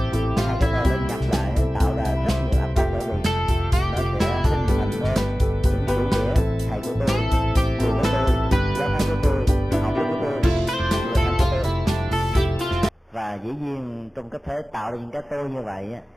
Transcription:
Already playing: A2 C3 E3 A3 C4 E4 G4 A4 C5
0.12 A1 C4 E4 A4, closed hi-hat
0.36 A1 C4 E4 F4 G4, snare, closed hi-hat
0.60 A1 C4 E4 A4, kick, closed hi-hat
0.84 C2 C3 G3 C4 E4 G4, kick, closed hi-hat
1.08 C4 E4 A4, closed hi-hat
1.20 C2, snare
1.32 C2 C4 E4 G4, snare, closed hi-hat
1.56 C2 C4 E4 A4 E5, kick, closed hi-hat
1.80 C2 C4 E4 A4 G5, kick, closed hi-hat
2.05 C2 E5 G5, closed hi-hat
2.16 B5
2.29 C2 C5 E5 C6, snare, closed hi-hat
2.52 C2 A4 C5, kick, closed hi-hat
2.76 F1 C3 G3 A3 F4 G4, kick, closed hi-hat
3.00 A3 F4 G4, closed hi-hat
3.12 F1
3.24 F1 A3 F4 A4, snare, closed hi-hat
3.48 F1 A3 F4 G4, kick, closed hi-hat
3.72 F1 A3 F4 G4, kick, closed hi-hat
3.96 F1 A3 F4 G4, closed hi-hat
4.19 F1 A3 E4 F4 G4, snare, closed hi-hat
4.44 F1 A3 D4 F4 A4, kick, closed hi-hat
4.68 G1 G2 D3 B3 G4 A4, kick, closed hi-hat
4.91 B3 G4 A4, closed hi-hat
5.04 G1, snare
5.16 G1 B3 G4 B4, snare, closed hi-hat
5.40 G1 B3 G4 A4, kick, closed hi-hat
5.63 G1 B3 G4 B4, kick, closed hi-hat
5.87 G1 B3 G4 B4, closed hi-hat
6.11 G1 B3 G4 B4, snare, closed hi-hat
6.35 A1 A2 C3 E3 C4 E4 A4, kick, closed hi-hat
6.59 closed hi-hat
6.83 C4 E4 A4, closed hi-hat
6.95 A1
7.07 A1 C4 E4 A4 B4, snare, closed hi-hat
7.31 A1 C4 E4 C5, kick, closed hi-hat
7.55 A1 C4 E4 G4 C5, kick, closed hi-hat
7.79 A1 C4 E4 A4, closed hi-hat
8.03 A1 C4 E4 A4 B4, snare, closed hi-hat
8.26 A1 C4 E4 G4, kick, closed hi-hat
8.51 G1 G2 B2 D3 G3 B3 D4 G4 B4, kick, closed hi-hat
8.75 B3 D4 G4, closed hi-hat
8.88 G1
8.98 G1 B3 D4 G4, snare, closed hi-hat
9.22 G1 B3 D4 A4, kick, closed hi-hat
9.47 G1 B3 D4 G4, kick, closed hi-hat
9.71 G1 B3 D4 E4, closed hi-hat
9.95 B3 D4 G4
10.19 B3 D4 G4
10.43 F1 C3 F3 A3 E4 F4 A4 E5, kick, crash
10.67 A3 E4 F4 C5, closed hi-hat
10.79 F1 D4
10.91 A3 E4 G4, snare, closed hi-hat
11.15 F1 A3 C4 E4 F4 A4, kick, closed hi-hat
11.39 F1 A3 E4 F4 G4, kick, closed hi-hat
11.63 F1 A3 E4 G4, closed hi-hat
11.87 F1 A3 D4 E4 G4, snare, closed hi-hat
12.11 F1 A3 E4 F4 A4, open hi-hat
12.34 F1 C3 A3 E4 G4, kick, closed hi-hat
12.58 A3 E4 F4, closed hi-hat
12.71 F1 C4, snare
12.82 A3 C4 E4 G4, snare, closed hi-hat

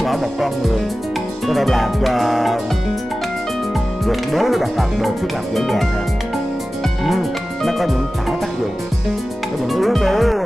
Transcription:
Already playing: C#4 F4 A#4
0.00 A#3
0.12 C#4, open hi-hat, cabasa
0.17 open hi-hat
0.21 open hi-hat
0.25 open hi-hat
0.30 open hi-hat
0.34 open hi-hat
0.38 F4
0.51 C#4, open hi-hat, cabasa
0.55 open hi-hat
0.59 open hi-hat
0.64 F#3 G#3 D#4 F#4 B4, kick, open hi-hat, cabasa
0.77 G#3, open hi-hat
0.90 B3, cabasa
1.02 D#4, cabasa
1.16 F#3, finger snap, open hi-hat, cabasa, low woodblock
1.29 D#4, open hi-hat, cabasa
1.41 B3 C#5, cabasa
1.54 G#3, cabasa
1.67 F#3 D#5, kick, open hi-hat, cabasa
1.80 low woodblock
1.93 G#3, kick, cabasa
2.06 B3, finger snap, open hi-hat, cabasa
2.19 D#4, open hi-hat, cabasa
2.45 F#4, cabasa, low woodblock
2.58 D#4, open hi-hat, cabasa
2.70 F#3 F#5, kick, open hi-hat, cabasa
2.85 G#3, open hi-hat
2.98 B3, cabasa
3.10 D#4, cabasa, low woodblock
3.21 F#3 F5, finger snap, open hi-hat, cabasa
3.36 D#4, open hi-hat, cabasa
3.47 B3 D#5, cabasa
3.62 G#3, cabasa
3.75 F#3, kick, open hi-hat, cabasa, low woodblock
4.01 G#3, kick, cabasa
4.13 B3, finger snap, open hi-hat, cabasa
4.18 finger snap
4.23 finger snap
4.27 D#4, open hi-hat, cabasa
4.30 open hi-hat
4.34 open hi-hat
4.37 open hi-hat, low woodblock
4.53 F#4, cabasa
4.65 D#4, open hi-hat, cabasa
4.78 F3 G#3 C#4 A#4, kick, open hi-hat, cabasa
4.91 G#3, open hi-hat
5.04 A#3, cabasa, low woodblock
5.17 C#4, cabasa
5.30 F3, finger snap, open hi-hat, cabasa
5.42 C#4, open hi-hat, cabasa
5.56 A#3 D#5, cabasa
5.69 G#3, cabasa, low woodblock
5.81 F3 F5, kick, open hi-hat, cabasa
6.07 G#3, kick, cabasa
6.20 A#3, finger snap, open hi-hat, cabasa
6.33 C#4, open hi-hat, cabasa, low woodblock
6.60 F4, cabasa
6.72 C#4, open hi-hat, cabasa
6.84 F3 F#5, kick, open hi-hat, cabasa
6.98 F#3, low woodblock
7.01 low woodblock
7.03 open hi-hat, low woodblock
7.06 low woodblock
7.08 A#3, cabasa, low woodblock
7.24 C#4, cabasa
7.35 F3 F5, finger snap, open hi-hat, cabasa
7.50 C#4, open hi-hat, cabasa
7.60 A#3 D#5, cabasa
7.76 F#3, cabasa
7.88 F3, kick, open hi-hat, cabasa
8.14 F3, kick, open hi-hat, cabasa
8.27 F4, open hi-hat, cabasa, low woodblock
8.31 open hi-hat
8.34 open hi-hat
8.37 F3, open hi-hat
8.40 open hi-hat, cabasa
8.44 open hi-hat
8.47 open hi-hat
8.50 F#4, open hi-hat
8.66 F#4
8.78 F3, open hi-hat, cabasa
8.91 F#3 G#3 D#4 F#4 B4, kick, open hi-hat, cabasa
9.05 G#3, open hi-hat
9.17 B3, cabasa
9.30 D#4, cabasa
9.43 F#3, finger snap, open hi-hat, cabasa, low woodblock
9.56 D#4, open hi-hat, cabasa
9.69 B3 C#5, cabasa
9.82 G#3, cabasa
9.95 F#3 D#5, kick, open hi-hat, cabasa
10.07 low woodblock
10.21 G#3, kick, cabasa

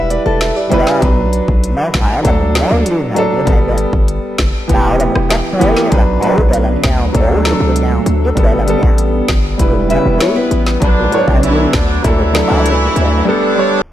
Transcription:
Already playing: E1 G3 E4 B4 E5
0.10 B4 D5, closed hi-hat
0.26 E1 A4
0.41 E5, snare, closed hi-hat
0.56 G4 D5
0.70 F#1 G3 E4 B4, closed hi-hat
0.87 snare
1.00 B1 F#3 D4 B4, kick, closed hi-hat
1.33 closed hi-hat
1.48 B1, kick
1.64 closed hi-hat
1.94 B1, kick, snare, closed hi-hat
2.23 D2 F#3 D4 A4, kick, closed hi-hat
2.55 snare, closed hi-hat
2.71 D2
2.86 closed hi-hat
3.15 F#3 D4 A4, closed hi-hat
3.45 G1 G3 B3 A4, kick, closed hi-hat
3.78 closed hi-hat
3.93 G1, kick
4.08 closed hi-hat
4.38 F#1, kick, snare, closed hi-hat
4.68 E1 E3 B3 G4, kick, closed hi-hat
5.00 closed hi-hat
5.15 E1, cross-stick
5.30 snare, closed hi-hat
5.59 F#1 E3 B3 G4, closed hi-hat
5.77 snare
5.90 B1 F#3 B3 D4 B4, kick, closed hi-hat
6.21 F#3 D4 B4, closed hi-hat
6.38 B1, kick
6.53 closed hi-hat
6.84 D2, kick, snare, closed hi-hat
7.13 D2 F#3 A3 D4 A4, kick, closed hi-hat
7.43 F#3 D4 A4, snare, closed hi-hat
7.60 C#2
7.76 closed hi-hat
8.06 D2, closed hi-hat
8.35 G1 G3 B3 A4, kick, closed hi-hat
8.66 G3 B3 A4, closed hi-hat
8.83 A1, kick
8.98 closed hi-hat
9.28 G1, kick, snare, closed hi-hat
9.58 E1 G3 B3 E4 B4, kick, closed hi-hat
9.88 G3 E4 B4 E5, closed hi-hat
10.05 E1
10.20 C#5, snare, closed hi-hat
10.36 B4
10.51 A1, closed hi-hat
10.66 snare
10.80 B1 D3 F#3 D4 B4, kick, closed hi-hat
11.11 F#3 D4 C#5, closed hi-hat
11.28 B1, kick
11.43 E3 E4, closed hi-hat
11.73 D2 D3 D4, kick, snare, closed hi-hat
12.02 D2 E3 F#3 A3 D4 E4 A4, kick, closed hi-hat
12.33 F#3 D4 A4, snare, closed hi-hat
12.50 C#2
12.66 closed hi-hat
12.96 D2, closed hi-hat
13.25 D3 G3 B3 D4 A4
13.55 G3 B3 C#5

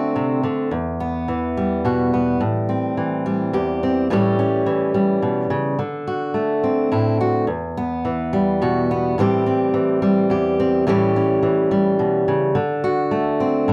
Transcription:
Already playing: D3 A3 C4 F#4
0.16 C3
0.43 D3
0.71 E2
1.00 B3
1.28 E3
1.57 G3
1.85 B2 F#4
2.14 B3
2.41 A2
2.69 C4
2.97 E3
3.26 G3
3.53 E2 G4
3.83 C4
4.10 A2 E3 G3 C#4 G4
4.39 C#4
4.66 E3
4.94 G3
5.22 B2
5.50 C#3
5.79 D3
6.07 F#4
6.34 A3
6.64 C4
6.92 A2 E4
7.21 F#4
7.47 E2
7.77 B3
8.05 E3
8.33 G3
8.62 B2 F#4
8.91 B3
9.18 A2 E3 G3 C4 G4
9.46 C4
9.74 E3
10.02 G3
10.30 E2 G4
10.60 C4
10.87 A2 E3 G3 C#4 G4
11.16 C#4
11.43 E3
11.71 G3
11.99 B2
12.28 C#3
12.55 D3
12.84 F#4
13.11 A3
13.40 C4
13.68 A2 E4

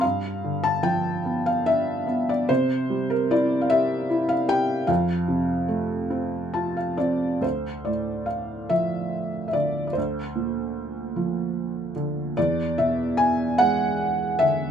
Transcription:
0.01 G2 F5
0.44 D3
0.64 A5
0.83 F3 G5
1.25 B3
1.46 F5
1.66 D4 E5
2.07 B3
2.29 D5
2.49 C3 C5
2.90 G3
3.10 A#4
3.30 E4 D5
3.61 F5
3.70 G4 E5
4.10 E4
4.29 F5
4.48 G4 G5
4.87 F2 F5
5.28 C3
5.68 A3
6.10 C4
6.54 F4 A5
6.77 F5
6.97 C4 D5
7.41 D2 C5
7.85 A2 D5
8.26 F5
8.70 F3 E5
9.48 E5
9.53 D3 D5
9.87 D5
9.93 C5
9.97 D2
10.36 A#2
11.16 F3
11.96 D3
12.37 E2 D5
12.78 B2 E5
13.17 G#5
13.58 G#3 F#5
14.39 D3 E5

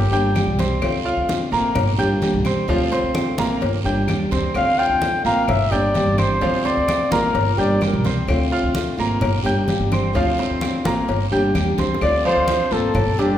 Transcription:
Already playing: G1 G4
0.12 G1 G3 A#3 D4 G4 G5 G6, high conga
0.34 G3 A#3 D4 G4, cowbell, high conga, short guiro, claves
0.47 C2
0.59 C4 C5 C6, cowbell, high conga, short guiro
0.82 D2 D3 A3 C4 F4, cowbell, high conga, long guiro, claves
1.05 F4 F5 F6, high conga
1.17 D2
1.28 D3 A3 C4 F4, cowbell, high conga, short guiro
1.51 A1 A3 A#3 C4 F4 A#4 A#5, high conga, short guiro
1.75 G1, muted nylon-string guitar stroke, cowbell, high conga, low conga, long guiro, claves
1.98 G1 G3 A#3 D4 G4 G5 G6, cowbell, high conga
2.21 G3 A#3 D4 G4, cowbell, high conga, short guiro
2.33 C#2
2.45 C4 C5 C6, cowbell, high conga, short guiro, claves
2.68 D2 D3 F3 A3 C4 F4 F5, cowbell, high conga, long guiro
2.91 C4 C5 C6, cowbell, high conga
3.03 D2
3.15 D3 A3 C4 F4, cowbell, high conga, short guiro, claves
3.38 A1 A3 A#3 C4 F4 A#4 A#5, cowbell, high conga, short guiro
3.61 G1, muted nylon-string guitar stroke, cowbell, high conga, long guiro
3.84 G1 G3 A#3 D4 G4 G5 G6, high conga
4.08 E2 G3 A#3 D4 G4, cowbell, high conga, short guiro, claves
4.31 D2 C4 C5 C6, cowbell, high conga, short guiro
4.54 D2 D3 A3 C4 F4 F5, cowbell, high conga, long guiro, claves
4.79 F4 F5 G5 F6, high conga
4.90 D2
5.01 D3 A3 C4 F4, cowbell, high conga, short guiro
5.25 A1 A3 A#3 C4 F4 A#4 F5 A#5, high conga, short guiro
5.48 G1 E5, muted nylon-string guitar stroke, cowbell, high conga, low conga, long guiro, claves
5.71 G1 G3 A#3 D4 G4 D5 G5 G6, cowbell, high conga
5.94 G3 A#3 D4 G4, cowbell, high conga, short guiro
6.06 G1
6.18 C4 C5 C6, cowbell, high conga, short guiro, claves
6.41 D2 D3 F3 A3 C4 F4 F5, cowbell, high conga, long guiro
6.65 C4 C5 D5 C6, cowbell, high conga
6.77 D2
6.87 D3 A3 C4 F4, cowbell, high conga, short guiro, claves
7.11 A1 A3 A#3 C4 F4 A#4 A#5, cowbell, high conga, short guiro
7.34 G1, muted nylon-string guitar stroke, cowbell, high conga, long guiro
7.57 G1 G3 A#3 D4 G4 D5 G5 G6, high conga
7.81 G3 A#3 D4 G4 A#4, cowbell, high conga, short guiro, claves
7.93 C2
8.05 C4 C5 C6, cowbell, high conga, short guiro
8.28 D2 D3 A3 C4 F4, cowbell, high conga, long guiro, claves
8.51 F4 F5 F6, high conga
8.63 D2
8.74 D3 A3 C4 F4, cowbell, high conga, short guiro
8.97 G#1 A3 A#3 C4 F4 A#4 A#5, high conga, short guiro
9.21 G1, muted nylon-string guitar stroke, cowbell, high conga, low conga, long guiro, claves
9.44 G1 G3 A#3 D4 G4 G5 G6, cowbell, high conga
9.67 G3 A#3 D4 G4, cowbell, high conga, short guiro
9.80 G1
9.92 C4 C5 C6, cowbell, high conga, short guiro, claves
10.13 D2 D3 F3 A3 C4 F4 F5, cowbell, high conga, long guiro
10.39 C4 C5 C6, cowbell, high conga
10.50 D2
10.61 D3 A3 C4 F4, cowbell, high conga, short guiro, claves
10.84 A1 A3 A#3 C4 F4 A#4 A#5, cowbell, high conga, short guiro
11.08 G1, muted nylon-string guitar stroke, cowbell, high conga, long guiro
11.32 G1 G3 A#3 D4 G4 G5 G6, high conga
11.54 E2 G3 A#3 D4 G4, cowbell, high conga, short guiro, claves
11.78 D2 C4 C5 C6, cowbell, high bongo, high conga, short guiro
11.95 low bongo
12.01 D2 D3 A3 C4 F4 D5, cowbell, high conga, long guiro, claves
12.24 F3 F4 C5 F5, high conga
12.36 D2
12.48 D3 A3 C4 F4, cowbell, high conga, short guiro
12.71 G#1 A3 A#3 C4 F4 A4 C5 A5, high conga, short guiro
12.94 G1, muted nylon-string guitar stroke, cowbell, high conga, low conga, long guiro, claves
13.07 G1
13.18 G3 A#3 D4 G4 D5 D6, cowbell, high conga

